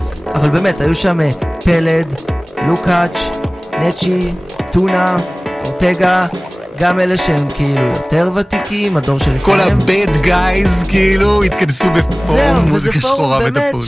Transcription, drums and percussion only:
0.02 snare
0.07 snare
0.11 snare
0.16 closed hi-hat
0.44 cross-stick, closed hi-hat
0.56 snare
0.73 cross-stick
0.84 kick
1.02 closed hi-hat
1.31 closed hi-hat
1.42 kick
1.61 closed hi-hat
1.71 snare
1.88 closed hi-hat
2.18 closed hi-hat
2.29 kick
2.46 closed hi-hat
2.76 closed hi-hat
2.86 snare
3.04 cross-stick
3.33 closed hi-hat
3.44 kick
3.63 closed hi-hat
3.91 closed hi-hat
4.02 snare
4.20 snare, closed hi-hat
4.49 cross-stick, closed hi-hat
4.59 kick
4.78 closed hi-hat
5.07 cross-stick, closed hi-hat
5.17 snare
5.36 cross-stick
5.46 kick
5.65 closed hi-hat
5.93 closed hi-hat
6.04 kick
6.22 closed hi-hat
6.33 snare
6.51 closed hi-hat
6.80 closed hi-hat
6.90 kick
7.08 closed hi-hat
7.37 kick, closed hi-hat
7.48 snare
7.65 cross-stick, closed hi-hat
7.95 closed hi-hat
8.63 snare
8.82 snare
9.02 snare
9.20 kick, crash
9.40 closed hi-hat
9.68 kick, closed hi-hat
9.78 snare
10.16 closed hi-hat
10.55 closed hi-hat
10.65 kick
10.83 cross-stick, closed hi-hat
10.94 snare
11.12 closed hi-hat
11.41 closed hi-hat
11.70 closed hi-hat
11.98 kick, closed hi-hat
12.10 snare
12.27 cross-stick
12.56 closed hi-hat

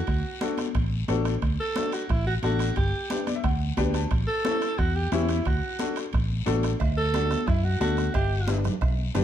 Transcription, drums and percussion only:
0.07 bombo low, bombo rim, high timbale, long guiro
0.41 bombo rim, high conga, high timbale, short guiro
0.57 bombo rim, high conga, high timbale, short guiro
0.75 bombo low, bombo rim, high conga, high timbale, long guiro
0.92 high conga
1.08 bombo rim, high conga, high timbale, low timbale, short guiro
1.25 bombo rim, high timbale, short guiro
1.42 bombo low, bombo rim, high timbale, long guiro
1.76 bombo rim, high conga, high timbale, short guiro
1.92 bombo rim, high timbale, short guiro
2.09 bombo low, bombo rim, high conga, high timbale, long guiro
2.26 high conga
2.43 bombo rim, high conga, high timbale, short guiro
2.59 bombo rim, high timbale, short guiro
2.76 bombo low, bombo rim, high timbale, long guiro
3.10 bombo rim, high conga, high timbale, short guiro
3.27 bombo rim, high conga, high timbale, short guiro
3.44 bombo low, bombo rim, high conga, high timbale, long guiro
3.60 high conga
3.77 bombo low, bombo rim, high conga, high timbale, low timbale, short guiro
3.94 bombo rim, high timbale, short guiro
4.11 bombo low, bombo rim, high timbale, long guiro
4.45 bombo rim, high conga, high timbale, short guiro
4.61 bombo rim, high timbale, short guiro
4.78 bombo low, bombo rim, high conga, high timbale, long guiro
4.95 high conga
5.12 bombo rim, high conga, high timbale, low timbale, short guiro
5.29 bombo rim, high timbale, short guiro
5.45 bombo low, bombo rim, high timbale, long guiro
5.79 bombo rim, high conga, high timbale, short guiro
5.96 bombo rim, high timbale, short guiro
6.13 bombo low, bombo rim, high conga, high timbale, long guiro
6.30 high conga
6.46 bombo rim, high conga, high timbale, low timbale, short guiro
6.63 bombo rim, high timbale, short guiro
6.80 bombo low, bombo rim, cowbell, long guiro
7.14 bombo rim, cowbell, high conga, short guiro
7.30 bombo rim, high conga, short guiro
7.47 bombo low, bombo rim, cowbell, high conga, long guiro
7.64 high conga
7.81 bombo rim, cowbell, high conga, short guiro
7.97 bombo rim, short guiro
8.14 bombo low, bombo rim, cowbell, long guiro
8.47 bombo rim, cowbell, high conga, short guiro
8.64 bombo rim, low conga, short guiro
8.81 bombo low, bombo rim, cowbell, high conga, long guiro
8.98 high conga
9.15 bombo rim, cowbell, high conga, low conga, short guiro

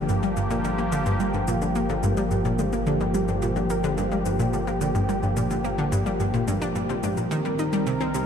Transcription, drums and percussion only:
0.09 cabasa
0.23 cabasa
0.37 cabasa
0.51 cabasa
0.65 cabasa
0.78 cabasa
0.92 cabasa
1.06 cabasa
1.20 cabasa
1.34 cabasa
1.48 cabasa
1.62 cabasa
1.75 cabasa
1.89 cabasa
2.03 high tom, cabasa
2.17 cabasa
2.31 cabasa
2.45 cabasa
2.59 high tom, cabasa
2.73 cabasa
2.87 cabasa
3.00 cabasa
3.14 cabasa
3.28 cabasa
3.42 cabasa
3.56 cabasa
3.70 cabasa
3.84 cabasa
3.98 cabasa
4.12 high tom, cabasa
4.25 cabasa
4.39 cabasa
4.53 cabasa
4.67 cabasa
4.81 cabasa
4.95 cabasa
5.09 cabasa
5.23 cabasa
5.37 cabasa
5.51 cabasa
5.64 cabasa
5.78 cabasa
5.92 cabasa
6.06 cabasa
6.20 cabasa
6.34 cabasa
6.48 high tom, cabasa
6.62 cabasa
6.76 cabasa
6.89 cabasa
7.03 high tom, cabasa
7.17 cabasa
7.31 cabasa
7.45 cabasa
7.59 cabasa
7.73 cabasa
7.87 cabasa
8.01 cabasa
8.14 cabasa

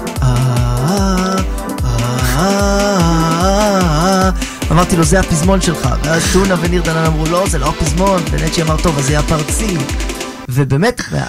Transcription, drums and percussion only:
0.07 snare, closed hi-hat
0.16 kick, closed hi-hat
0.36 snare, closed hi-hat
0.42 closed hi-hat
0.57 kick, snare, closed hi-hat
0.77 closed hi-hat
0.88 closed hi-hat
0.97 kick, closed hi-hat
1.18 snare, closed hi-hat
1.38 kick, snare, closed hi-hat
1.58 closed hi-hat
1.69 closed hi-hat
1.78 kick, closed hi-hat
1.99 snare, closed hi-hat
2.04 closed hi-hat
2.19 kick, snare, closed hi-hat
2.39 closed hi-hat
2.50 snare, closed hi-hat
2.59 kick, closed hi-hat
2.80 snare, closed hi-hat
3.00 kick, snare, closed hi-hat
3.20 closed hi-hat
3.31 snare, closed hi-hat
3.40 kick, closed hi-hat
3.61 snare, closed hi-hat
3.66 closed hi-hat
3.81 kick, snare, closed hi-hat
4.01 closed hi-hat
4.12 closed hi-hat
4.21 kick, closed hi-hat
4.42 snare, closed hi-hat
4.62 kick, snare, closed hi-hat
4.82 snare, closed hi-hat
4.94 closed hi-hat
5.03 kick, snare, closed hi-hat
5.23 snare, closed hi-hat
5.28 closed hi-hat
5.43 kick, snare, closed hi-hat
5.63 snare, closed hi-hat
5.75 closed hi-hat
5.84 kick, snare, closed hi-hat
6.04 snare, closed hi-hat
6.24 kick, snare, closed hi-hat
6.45 snare, closed hi-hat
6.56 closed hi-hat
6.65 kick, snare, closed hi-hat
6.85 snare, closed hi-hat
6.91 closed hi-hat
7.05 kick, snare, closed hi-hat
7.26 snare, closed hi-hat
7.37 closed hi-hat
7.46 kick, snare, closed hi-hat
7.66 snare, closed hi-hat
7.86 kick, snare, closed hi-hat
7.98 snare
8.07 snare, closed hi-hat
8.18 snare, closed hi-hat
8.27 kick, snare, closed hi-hat
8.38 snare
8.47 snare, closed hi-hat
8.53 closed hi-hat
8.58 snare
8.67 kick, snare, closed hi-hat
8.78 snare
8.88 snare, closed hi-hat
8.99 snare, closed hi-hat
9.08 kick, snare, closed hi-hat
9.19 snare
9.28 snare, closed hi-hat
9.39 snare
9.48 kick, snare, closed hi-hat
9.59 snare
9.69 snare, closed hi-hat
9.80 snare, closed hi-hat
9.89 kick, snare, closed hi-hat
10.00 snare
10.09 snare, closed hi-hat
10.15 closed hi-hat
10.21 snare

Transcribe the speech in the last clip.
אה, אה, אמרתי לו, זה הפזמון שלך. ואז טונה וניר דנן אמרו, לא, זה לא הפזמון, ונצ'י אמר, טוב, אז זה יהיה פרצי. ובאמת,